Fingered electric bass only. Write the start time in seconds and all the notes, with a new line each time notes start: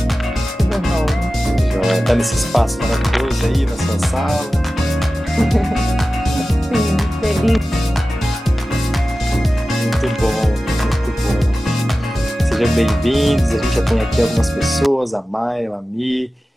Already playing: A#1
0.35 A#1
0.60 A#1
0.84 A#1
1.34 A#1
1.83 A#2
2.32 G#1
2.56 A#1
2.81 A#1
3.30 A#1
3.79 F2
4.53 D#2
4.78 D#2
5.27 D#2
5.76 A#1
6.25 C#2
6.50 D#2
6.74 D#2
7.24 D#2
7.73 A#1
8.22 A#1
8.46 A#1
8.71 A#1
9.20 A#1
9.70 A#2
10.19 G#1
10.43 A#1
10.68 A#1
11.17 A#1
11.66 A#2
12.15 G#1
12.40 D#2
12.65 D#2
13.14 D#2
13.63 A#1
14.12 C#2
14.37 D#2
14.61 D#2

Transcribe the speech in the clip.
Tudo bom. Joia. Tá nesse espaço maravilhoso aí na sua sala? Sim, delícia. Muito bom, muito bom. Sejam bem-vindos. A gente já tem aqui algumas pessoas, a Maia, a Mi,